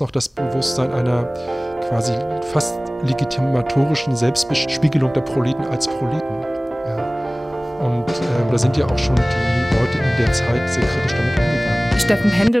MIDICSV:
0, 0, Header, 1, 5, 480
1, 0, Start_track
1, 0, Key_signature, -1, "major"
1, 0, Tempo, 550459
1, 317, Time_signature, 4, 2, 24, 8
1, 10886, End_track
2, 0, Start_track
2, 0, Title_t, "Grand piano"
2, 0, Program_c, 0, 0
2, 327, Note_on_c, 0, 72, 64
2, 328, Note_on_c, 0, 69, 75
2, 329, Note_on_c, 0, 41, 50
2, 329, Note_on_c, 0, 77, 91
2, 330, Note_on_c, 0, 29, 52
2, 330, Note_on_c, 0, 65, 79
2, 495, Control_c, 0, 64, 127
2, 545, Note_off_c, 0, 69, 0
2, 545, Note_off_c, 0, 72, 0
2, 545, Note_off_c, 0, 77, 0
2, 546, Note_off_c, 0, 65, 0
2, 567, Note_on_c, 0, 69, 58
2, 568, Note_on_c, 0, 77, 61
2, 569, Note_on_c, 0, 65, 66
2, 572, Note_on_c, 0, 72, 52
2, 785, Note_off_c, 0, 65, 0
2, 785, Note_off_c, 0, 69, 0
2, 785, Note_off_c, 0, 77, 0
2, 787, Note_off_c, 0, 72, 0
2, 807, Note_on_c, 0, 77, 72
2, 809, Note_on_c, 0, 69, 55
2, 811, Note_on_c, 0, 72, 57
2, 813, Note_on_c, 0, 65, 59
2, 1025, Note_off_c, 0, 69, 0
2, 1025, Note_off_c, 0, 77, 0
2, 1027, Note_off_c, 0, 72, 0
2, 1028, Note_off_c, 0, 65, 0
2, 1048, Note_on_c, 0, 65, 52
2, 1052, Note_on_c, 0, 74, 59
2, 1053, Note_on_c, 0, 69, 55
2, 1053, Note_on_c, 0, 72, 53
2, 1265, Note_off_c, 0, 65, 0
2, 1267, Note_off_c, 0, 69, 0
2, 1267, Note_off_c, 0, 72, 0
2, 1267, Note_off_c, 0, 74, 0
2, 1286, Note_on_c, 0, 69, 69
2, 1287, Note_on_c, 0, 79, 90
2, 1288, Note_on_c, 0, 72, 69
2, 1290, Note_on_c, 0, 65, 77
2, 1504, Note_off_c, 0, 69, 0
2, 1505, Note_off_c, 0, 72, 0
2, 1505, Note_off_c, 0, 79, 0
2, 1506, Note_off_c, 0, 65, 0
2, 1539, Note_on_c, 0, 65, 61
2, 1541, Note_on_c, 0, 72, 57
2, 1543, Note_on_c, 0, 69, 53
2, 1543, Note_on_c, 0, 77, 68
2, 1751, Note_off_c, 0, 65, 0
2, 1752, Note_off_c, 0, 72, 0
2, 1753, Note_off_c, 0, 69, 0
2, 1753, Note_off_c, 0, 77, 0
2, 1777, Note_on_c, 0, 72, 58
2, 1778, Note_on_c, 0, 65, 66
2, 1778, Note_on_c, 0, 77, 73
2, 1780, Note_on_c, 0, 69, 56
2, 1990, Note_off_c, 0, 65, 0
2, 1990, Note_off_c, 0, 72, 0
2, 1990, Note_off_c, 0, 77, 0
2, 1991, Note_off_c, 0, 69, 0
2, 2010, Note_on_c, 0, 77, 73
2, 2011, Note_on_c, 0, 69, 60
2, 2012, Note_on_c, 0, 65, 66
2, 2014, Note_on_c, 0, 72, 55
2, 2209, Note_off_c, 0, 41, 0
2, 2210, Note_off_c, 0, 29, 0
2, 2227, Note_off_c, 0, 65, 0
2, 2227, Note_off_c, 0, 69, 0
2, 2227, Note_off_c, 0, 77, 0
2, 2229, Note_off_c, 0, 72, 0
2, 2240, Note_on_c, 0, 65, 73
2, 2241, Note_on_c, 0, 46, 52
2, 2243, Note_on_c, 0, 34, 52
2, 2243, Note_on_c, 0, 70, 72
2, 2244, Note_on_c, 0, 77, 85
2, 2246, Note_on_c, 0, 74, 75
2, 2249, Control_c, 0, 64, 0
2, 2391, Control_c, 0, 64, 127
2, 2462, Note_off_c, 0, 65, 0
2, 2463, Note_off_c, 0, 70, 0
2, 2464, Note_off_c, 0, 77, 0
2, 2465, Note_off_c, 0, 74, 0
2, 2482, Note_on_c, 0, 65, 57
2, 2482, Note_on_c, 0, 74, 61
2, 2484, Note_on_c, 0, 77, 67
2, 2485, Note_on_c, 0, 70, 61
2, 2703, Note_off_c, 0, 65, 0
2, 2703, Note_off_c, 0, 74, 0
2, 2703, Note_off_c, 0, 77, 0
2, 2704, Note_off_c, 0, 70, 0
2, 2717, Note_on_c, 0, 70, 58
2, 2717, Note_on_c, 0, 74, 60
2, 2717, Note_on_c, 0, 77, 65
2, 2719, Note_on_c, 0, 65, 66
2, 2940, Note_off_c, 0, 70, 0
2, 2940, Note_off_c, 0, 74, 0
2, 2940, Note_off_c, 0, 77, 0
2, 2941, Note_off_c, 0, 65, 0
2, 2955, Note_on_c, 0, 65, 62
2, 2955, Note_on_c, 0, 70, 57
2, 2955, Note_on_c, 0, 74, 55
2, 2957, Note_on_c, 0, 77, 62
2, 3179, Note_off_c, 0, 65, 0
2, 3179, Note_off_c, 0, 70, 0
2, 3179, Note_off_c, 0, 74, 0
2, 3180, Note_off_c, 0, 77, 0
2, 3194, Note_on_c, 0, 65, 84
2, 3194, Note_on_c, 0, 74, 74
2, 3194, Note_on_c, 0, 77, 89
2, 3195, Note_on_c, 0, 70, 74
2, 3416, Note_off_c, 0, 65, 0
2, 3416, Note_off_c, 0, 70, 0
2, 3417, Note_off_c, 0, 74, 0
2, 3419, Note_off_c, 0, 77, 0
2, 3429, Note_on_c, 0, 65, 66
2, 3429, Note_on_c, 0, 70, 55
2, 3430, Note_on_c, 0, 74, 57
2, 3432, Note_on_c, 0, 77, 76
2, 3656, Note_off_c, 0, 65, 0
2, 3656, Note_off_c, 0, 70, 0
2, 3657, Note_off_c, 0, 74, 0
2, 3658, Note_off_c, 0, 77, 0
2, 3673, Note_on_c, 0, 65, 60
2, 3673, Note_on_c, 0, 77, 70
2, 3675, Note_on_c, 0, 70, 62
2, 3676, Note_on_c, 0, 74, 56
2, 3885, Note_off_c, 0, 46, 0
2, 3886, Note_off_c, 0, 34, 0
2, 3898, Note_off_c, 0, 65, 0
2, 3898, Note_off_c, 0, 77, 0
2, 3899, Note_off_c, 0, 70, 0
2, 3900, Note_off_c, 0, 74, 0
2, 3915, Note_on_c, 0, 36, 57
2, 3916, Note_on_c, 0, 48, 55
2, 3917, Note_on_c, 0, 72, 61
2, 3918, Note_on_c, 0, 64, 69
2, 3919, Note_on_c, 0, 67, 65
2, 3919, Note_on_c, 0, 76, 74
2, 3929, Control_c, 0, 64, 0
2, 4085, Control_c, 0, 64, 127
2, 4363, Note_off_c, 0, 64, 0
2, 4363, Note_off_c, 0, 72, 0
2, 4364, Note_off_c, 0, 67, 0
2, 4364, Note_off_c, 0, 76, 0
2, 4390, Note_on_c, 0, 67, 61
2, 4392, Note_on_c, 0, 64, 58
2, 4393, Note_on_c, 0, 74, 73
2, 4394, Note_on_c, 0, 72, 58
2, 4617, Note_off_c, 0, 67, 0
2, 4618, Note_off_c, 0, 64, 0
2, 4619, Note_off_c, 0, 72, 0
2, 4619, Note_off_c, 0, 74, 0
2, 4639, Note_on_c, 0, 76, 70
2, 4641, Note_on_c, 0, 67, 60
2, 4641, Note_on_c, 0, 72, 66
2, 4644, Note_on_c, 0, 64, 64
2, 4861, Note_off_c, 0, 76, 0
2, 4862, Note_off_c, 0, 67, 0
2, 4862, Note_off_c, 0, 72, 0
2, 4864, Note_off_c, 0, 64, 0
2, 4875, Note_on_c, 0, 72, 63
2, 4878, Note_on_c, 0, 67, 60
2, 4878, Note_on_c, 0, 79, 68
2, 4879, Note_on_c, 0, 64, 65
2, 5099, Note_off_c, 0, 72, 0
2, 5101, Note_off_c, 0, 64, 0
2, 5101, Note_off_c, 0, 67, 0
2, 5101, Note_off_c, 0, 79, 0
2, 5120, Note_on_c, 0, 67, 80
2, 5122, Note_on_c, 0, 64, 79
2, 5123, Note_on_c, 0, 72, 79
2, 5123, Note_on_c, 0, 79, 88
2, 5342, Note_off_c, 0, 67, 0
2, 5343, Note_off_c, 0, 64, 0
2, 5344, Note_off_c, 0, 72, 0
2, 5344, Note_off_c, 0, 79, 0
2, 5358, Note_on_c, 0, 67, 55
2, 5359, Note_on_c, 0, 64, 62
2, 5359, Note_on_c, 0, 72, 56
2, 5360, Note_on_c, 0, 76, 73
2, 5581, Note_off_c, 0, 64, 0
2, 5581, Note_off_c, 0, 67, 0
2, 5582, Note_off_c, 0, 72, 0
2, 5582, Note_off_c, 0, 76, 0
2, 5604, Note_on_c, 0, 64, 63
2, 5605, Note_on_c, 0, 67, 58
2, 5606, Note_on_c, 0, 76, 77
2, 5607, Note_on_c, 0, 72, 64
2, 5802, Note_off_c, 0, 36, 0
2, 5803, Note_off_c, 0, 48, 0
2, 5824, Note_off_c, 0, 64, 0
2, 5824, Note_off_c, 0, 67, 0
2, 5825, Note_off_c, 0, 76, 0
2, 5826, Note_off_c, 0, 72, 0
2, 5847, Note_on_c, 0, 72, 61
2, 5848, Note_on_c, 0, 67, 58
2, 5849, Note_on_c, 0, 64, 60
2, 5850, Note_on_c, 0, 76, 75
2, 6066, Note_off_c, 0, 64, 0
2, 6066, Note_off_c, 0, 67, 0
2, 6066, Note_off_c, 0, 72, 0
2, 6067, Note_off_c, 0, 76, 0
2, 6081, Note_on_c, 0, 38, 55
2, 6082, Note_on_c, 0, 65, 82
2, 6082, Note_on_c, 0, 69, 76
2, 6084, Note_on_c, 0, 74, 72
2, 6086, Note_on_c, 0, 50, 57
2, 6087, Note_on_c, 0, 77, 88
2, 6089, Control_c, 0, 64, 0
2, 6217, Control_c, 0, 64, 127
2, 6299, Note_off_c, 0, 69, 0
2, 6303, Note_off_c, 0, 65, 0
2, 6304, Note_off_c, 0, 74, 0
2, 6305, Note_off_c, 0, 77, 0
2, 6312, Note_on_c, 0, 69, 62
2, 6314, Note_on_c, 0, 79, 73
2, 6317, Note_on_c, 0, 65, 61
2, 6317, Note_on_c, 0, 74, 63
2, 6538, Note_off_c, 0, 69, 0
2, 6539, Note_off_c, 0, 79, 0
2, 6541, Note_off_c, 0, 65, 0
2, 6541, Note_off_c, 0, 74, 0
2, 6559, Note_on_c, 0, 69, 60
2, 6560, Note_on_c, 0, 74, 59
2, 6563, Note_on_c, 0, 77, 74
2, 6565, Note_on_c, 0, 65, 61
2, 6782, Note_off_c, 0, 69, 0
2, 6782, Note_off_c, 0, 74, 0
2, 6784, Note_off_c, 0, 77, 0
2, 6785, Note_off_c, 0, 65, 0
2, 6797, Note_on_c, 0, 74, 55
2, 6798, Note_on_c, 0, 65, 59
2, 6800, Note_on_c, 0, 69, 58
2, 6802, Note_on_c, 0, 77, 66
2, 7021, Note_off_c, 0, 65, 0
2, 7021, Note_off_c, 0, 74, 0
2, 7022, Note_off_c, 0, 69, 0
2, 7023, Note_off_c, 0, 77, 0
2, 7042, Note_on_c, 0, 65, 79
2, 7042, Note_on_c, 0, 77, 96
2, 7043, Note_on_c, 0, 69, 77
2, 7043, Note_on_c, 0, 74, 81
2, 7263, Note_off_c, 0, 65, 0
2, 7263, Note_off_c, 0, 77, 0
2, 7264, Note_off_c, 0, 69, 0
2, 7264, Note_off_c, 0, 74, 0
2, 7280, Note_on_c, 0, 65, 64
2, 7281, Note_on_c, 0, 69, 60
2, 7282, Note_on_c, 0, 74, 64
2, 7283, Note_on_c, 0, 76, 74
2, 7502, Note_off_c, 0, 65, 0
2, 7503, Note_off_c, 0, 69, 0
2, 7503, Note_off_c, 0, 74, 0
2, 7504, Note_off_c, 0, 76, 0
2, 7519, Note_on_c, 0, 65, 68
2, 7519, Note_on_c, 0, 74, 62
2, 7519, Note_on_c, 0, 77, 74
2, 7520, Note_on_c, 0, 69, 57
2, 7742, Note_off_c, 0, 65, 0
2, 7742, Note_off_c, 0, 69, 0
2, 7742, Note_off_c, 0, 74, 0
2, 7742, Note_off_c, 0, 77, 0
2, 7761, Note_on_c, 0, 65, 69
2, 7761, Note_on_c, 0, 69, 61
2, 7761, Note_on_c, 0, 74, 62
2, 7763, Note_on_c, 0, 77, 68
2, 7965, Note_off_c, 0, 38, 0
2, 7968, Note_off_c, 0, 50, 0
2, 7983, Note_off_c, 0, 65, 0
2, 7983, Note_off_c, 0, 69, 0
2, 7983, Note_off_c, 0, 74, 0
2, 7984, Note_off_c, 0, 77, 0
2, 8001, Note_on_c, 0, 65, 68
2, 8002, Note_on_c, 0, 72, 70
2, 8005, Note_on_c, 0, 69, 63
2, 8006, Note_on_c, 0, 77, 81
2, 8011, Control_c, 0, 64, 0
2, 8177, Control_c, 0, 64, 127
2, 8217, Note_off_c, 0, 65, 0
2, 8218, Note_off_c, 0, 72, 0
2, 8218, Note_off_c, 0, 77, 0
2, 8220, Note_off_c, 0, 69, 0
2, 8230, Note_on_c, 0, 65, 64
2, 8231, Note_on_c, 0, 72, 57
2, 8231, Note_on_c, 0, 77, 62
2, 8233, Note_on_c, 0, 69, 58
2, 8457, Note_off_c, 0, 65, 0
2, 8458, Note_off_c, 0, 69, 0
2, 8458, Note_off_c, 0, 72, 0
2, 8458, Note_off_c, 0, 77, 0
2, 8474, Note_on_c, 0, 65, 61
2, 8474, Note_on_c, 0, 69, 54
2, 8474, Note_on_c, 0, 72, 60
2, 8476, Note_on_c, 0, 74, 64
2, 8695, Note_off_c, 0, 69, 0
2, 8696, Note_off_c, 0, 65, 0
2, 8698, Note_off_c, 0, 72, 0
2, 8700, Note_off_c, 0, 74, 0
2, 8709, Note_on_c, 0, 69, 53
2, 8710, Note_on_c, 0, 65, 58
2, 8711, Note_on_c, 0, 72, 53
2, 8711, Note_on_c, 0, 76, 70
2, 8936, Note_off_c, 0, 69, 0
2, 8937, Note_off_c, 0, 65, 0
2, 8937, Note_off_c, 0, 76, 0
2, 8938, Note_off_c, 0, 72, 0
2, 8954, Note_on_c, 0, 69, 64
2, 8954, Note_on_c, 0, 72, 72
2, 8954, Note_on_c, 0, 77, 86
2, 8957, Note_on_c, 0, 65, 78
2, 9179, Note_off_c, 0, 69, 0
2, 9179, Note_off_c, 0, 72, 0
2, 9179, Note_off_c, 0, 77, 0
2, 9180, Note_off_c, 0, 65, 0
2, 9193, Note_on_c, 0, 72, 53
2, 9194, Note_on_c, 0, 69, 58
2, 9195, Note_on_c, 0, 65, 60
2, 9195, Note_on_c, 0, 76, 64
2, 9414, Note_off_c, 0, 69, 0
2, 9418, Note_off_c, 0, 65, 0
2, 9419, Note_off_c, 0, 72, 0
2, 9420, Note_off_c, 0, 76, 0
2, 9427, Note_on_c, 0, 69, 57
2, 9431, Note_on_c, 0, 65, 58
2, 9431, Note_on_c, 0, 74, 69
2, 9433, Note_on_c, 0, 72, 60
2, 9656, Note_off_c, 0, 69, 0
2, 9657, Note_off_c, 0, 65, 0
2, 9657, Note_off_c, 0, 74, 0
2, 9658, Note_off_c, 0, 72, 0
2, 9675, Note_on_c, 0, 69, 51
2, 9678, Note_on_c, 0, 72, 58
2, 9680, Note_on_c, 0, 65, 64
2, 9684, Note_on_c, 0, 74, 71
2, 9900, Note_off_c, 0, 69, 0
2, 9901, Note_off_c, 0, 72, 0
2, 9902, Note_off_c, 0, 65, 0
2, 9904, Note_off_c, 0, 74, 0
2, 9913, Note_on_c, 0, 46, 50
2, 9916, Note_on_c, 0, 70, 76
2, 9917, Note_on_c, 0, 62, 85
2, 9919, Note_on_c, 0, 65, 73
2, 9919, Note_on_c, 0, 74, 86
2, 9932, Control_c, 0, 64, 0
2, 10103, Control_c, 0, 64, 127
2, 10140, Note_off_c, 0, 62, 0
2, 10140, Note_off_c, 0, 70, 0
2, 10141, Note_off_c, 0, 65, 0
2, 10141, Note_off_c, 0, 74, 0
2, 10165, Note_on_c, 0, 70, 63
2, 10166, Note_on_c, 0, 62, 60
2, 10166, Note_on_c, 0, 65, 58
2, 10166, Note_on_c, 0, 77, 72
2, 10385, Note_off_c, 0, 62, 0
2, 10385, Note_off_c, 0, 65, 0
2, 10385, Note_off_c, 0, 70, 0
2, 10385, Note_off_c, 0, 77, 0
2, 10401, Note_on_c, 0, 70, 61
2, 10401, Note_on_c, 0, 74, 65
2, 10403, Note_on_c, 0, 62, 61
2, 10405, Note_on_c, 0, 65, 53
2, 10601, Note_off_c, 0, 46, 0
2, 10622, Note_off_c, 0, 70, 0
2, 10622, Note_off_c, 0, 74, 0
2, 10623, Note_off_c, 0, 62, 0
2, 10624, Note_off_c, 0, 65, 0
2, 10640, Note_on_c, 0, 74, 67
2, 10643, Note_on_c, 0, 62, 56
2, 10647, Note_on_c, 0, 65, 49
2, 10858, Note_off_c, 0, 62, 0
2, 10860, Note_off_c, 0, 65, 0
2, 10862, Note_off_c, 0, 74, 0
2, 10886, End_track
3, 0, Start_track
3, 0, Title_t, "Muted trumpet"
3, 0, Program_c, 1, 59
3, 8009, Note_on_c, 1, 69, 77
3, 8725, Note_on_c, 1, 67, 74
3, 8738, Note_off_c, 1, 69, 0
3, 8953, Note_on_c, 1, 65, 70
3, 8966, Note_off_c, 1, 67, 0
3, 9184, Note_off_c, 1, 65, 0
3, 9189, Note_on_c, 1, 65, 72
3, 9667, Note_on_c, 1, 67, 84
3, 9680, Note_off_c, 1, 65, 0
3, 9919, Note_on_c, 1, 65, 73
3, 9932, Note_off_c, 1, 67, 0
3, 10404, Note_on_c, 1, 70, 84
3, 10417, Note_off_c, 1, 65, 0
3, 10886, Note_off_c, 1, 70, 0
3, 10886, End_track
4, 0, Start_track
4, 0, Title_t, "Picked electric bass"
4, 0, Program_c, 2, 34
4, 7997, Note_on_c, 2, 29, 78
4, 8195, Note_off_c, 2, 29, 0
4, 8240, Note_on_c, 2, 29, 85
4, 8437, Note_off_c, 2, 29, 0
4, 8478, Note_on_c, 2, 29, 75
4, 8675, Note_off_c, 2, 29, 0
4, 8717, Note_on_c, 2, 29, 88
4, 8915, Note_off_c, 2, 29, 0
4, 8953, Note_on_c, 2, 29, 88
4, 9194, Note_on_c, 2, 41, 75
4, 9207, Note_off_c, 2, 29, 0
4, 9393, Note_off_c, 2, 41, 0
4, 9434, Note_on_c, 2, 29, 79
4, 9633, Note_off_c, 2, 29, 0
4, 9685, Note_on_c, 2, 29, 73
4, 9879, Note_off_c, 2, 29, 0
4, 9914, Note_on_c, 2, 34, 69
4, 10113, Note_off_c, 2, 34, 0
4, 10158, Note_on_c, 2, 34, 94
4, 10355, Note_off_c, 2, 34, 0
4, 10399, Note_on_c, 2, 34, 76
4, 10596, Note_off_c, 2, 34, 0
4, 10636, Note_on_c, 2, 34, 74
4, 10834, Note_off_c, 2, 34, 0
4, 10886, End_track
5, 0, Start_track
5, 0, Title_t, "Drums"
5, 7040, Note_on_c, 9, 38, 43
5, 7127, Note_off_c, 9, 38, 0
5, 7160, Note_on_c, 9, 38, 40
5, 7247, Note_off_c, 9, 38, 0
5, 7284, Note_on_c, 9, 48, 56
5, 7371, Note_off_c, 9, 48, 0
5, 7402, Note_on_c, 9, 48, 50
5, 7489, Note_off_c, 9, 48, 0
5, 7521, Note_on_c, 9, 47, 64
5, 7608, Note_off_c, 9, 47, 0
5, 7639, Note_on_c, 9, 45, 50
5, 7726, Note_off_c, 9, 45, 0
5, 7752, Note_on_c, 9, 43, 78
5, 7839, Note_off_c, 9, 43, 0
5, 7875, Note_on_c, 9, 43, 63
5, 7962, Note_off_c, 9, 43, 0
5, 7997, Note_on_c, 9, 36, 96
5, 7998, Note_on_c, 9, 49, 73
5, 8084, Note_off_c, 9, 36, 0
5, 8085, Note_off_c, 9, 49, 0
5, 8472, Note_on_c, 9, 38, 85
5, 8477, Note_on_c, 9, 36, 97
5, 8559, Note_off_c, 9, 38, 0
5, 8564, Note_off_c, 9, 36, 0
5, 8954, Note_on_c, 9, 36, 96
5, 9041, Note_off_c, 9, 36, 0
5, 9435, Note_on_c, 9, 38, 85
5, 9436, Note_on_c, 9, 36, 89
5, 9522, Note_off_c, 9, 38, 0
5, 9523, Note_off_c, 9, 36, 0
5, 9915, Note_on_c, 9, 36, 87
5, 10002, Note_off_c, 9, 36, 0
5, 10390, Note_on_c, 9, 38, 87
5, 10398, Note_on_c, 9, 36, 98
5, 10478, Note_off_c, 9, 38, 0
5, 10485, Note_off_c, 9, 36, 0
5, 10886, End_track
0, 0, End_of_file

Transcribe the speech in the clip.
noch das Bewusstsein einer quasi fast legitimatorischen Selbstbespiegelung der Proleten als Proleten? Ja. Und äh, da sind ja auch schon die Leute in der Zeit sehr kritisch damit umgegangen. Steffen Händel